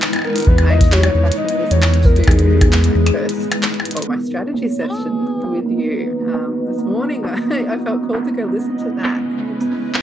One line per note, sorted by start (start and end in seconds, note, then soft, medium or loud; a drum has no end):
0.00 4.04 G#3 medium
0.00 4.04 B3 medium
0.00 4.04 D#4 medium
0.00 4.04 E4 medium
0.00 4.04 B4 medium
0.00 clap loud
0.13 closed hi-hat soft
0.13 percussion blips soft
0.16 percussion blips soft
0.19 percussion blips soft
0.22 percussion blips soft
0.25 0.49 A#4 loud
0.25 percussion blips soft
0.27 percussion blips soft
0.30 percussion blips soft
0.33 closed hi-hat medium
0.33 percussion blips soft
0.38 closed hi-hat soft
0.40 closed hi-hat soft
0.42 closed hi-hat soft
0.47 1.10 E2 loud
0.47 0.71 B4 loud
0.47 kick loud
0.58 closed hi-hat soft
0.58 percussion blips medium
0.70 0.94 D#5 loud
0.81 kick loud
0.81 closed hi-hat medium
0.92 1.37 C#5 loud
0.92 clap loud
1.03 closed hi-hat medium
1.03 percussion blips medium
1.15 1.31 E2 medium
1.32 closed hi-hat medium
1.37 1.73 D#5 loud
1.49 closed hi-hat medium
1.71 2.22 E2 loud
1.71 2.07 C#5 loud
1.71 closed hi-hat medium
1.82 clap loud
1.82 percussion blips medium
1.94 closed hi-hat soft
2.05 2.27 A#4 medium
2.05 kick loud
2.16 closed hi-hat soft
2.24 2.90 E2 loud
2.24 3.59 G#4 loud
2.24 kick loud
2.24 closed hi-hat soft
2.24 percussion blips medium
2.31 closed hi-hat medium
2.39 closed hi-hat soft
2.61 kick loud
2.61 closed hi-hat medium
2.61 percussion blips medium
2.73 clap loud
2.84 closed hi-hat medium
2.95 3.11 E2 medium
3.06 closed hi-hat medium
3.06 percussion blips medium
3.29 closed hi-hat medium
3.52 closed hi-hat medium
3.52 percussion blips medium
3.63 clap loud
3.74 closed hi-hat soft
3.80 percussion blips medium
3.85 closed hi-hat medium
3.91 closed hi-hat medium
3.97 closed hi-hat medium
4.02 closed hi-hat medium
4.08 4.14 B3 medium
4.08 10.01 B3 medium
4.08 7.65 D#4 medium
4.08 7.65 F#4 medium
4.08 4.48 A#4 loud
4.08 10.01 D#5 medium
4.08 5.87 A#5 medium
4.30 4.34 D#4 medium
4.46 4.55 D#5 medium
4.53 4.59 A#3 medium
4.53 4.98 C#5 loud
4.53 clap loud
4.64 4.70 B3 medium
4.87 4.90 D#4 medium
4.98 5.36 B4 loud
5.09 5.15 A#3 medium
5.21 5.26 B3 medium
5.36 5.45 B4 medium
5.43 5.47 D#4 medium
5.43 5.90 A#4 loud
5.43 clap loud
5.66 5.71 A#3 medium
5.77 5.83 B3 medium
5.88 7.46 B4 loud
5.88 7.67 A#5 medium
6.00 6.03 D#4 medium
6.22 6.28 A#3 medium
6.33 6.39 B3 medium
6.33 clap loud
6.56 6.59 D#4 medium
6.79 6.84 A#3 medium
6.90 6.96 B3 medium
7.12 7.16 D#4 medium
7.24 clap loud
7.35 7.41 A#3 medium
7.46 7.52 B3 medium
7.69 10.01 G#3 medium
7.69 10.01 C#4 medium
7.69 10.01 E4 medium
7.69 7.72 E4 medium
7.69 10.01 B4 medium
7.91 7.97 B3 loud
8.03 8.08 C#4 medium
8.14 clap loud
8.25 8.29 E4 medium
8.48 8.53 B3 medium
8.59 8.65 C#4 medium
8.82 8.85 E4 medium
9.04 9.10 B3 medium
9.04 clap loud
9.15 9.21 C#4 medium
9.38 9.41 E4 medium
9.60 9.66 B3 loud
9.72 9.77 C#4 loud
9.94 9.98 E4 medium
9.94 clap loud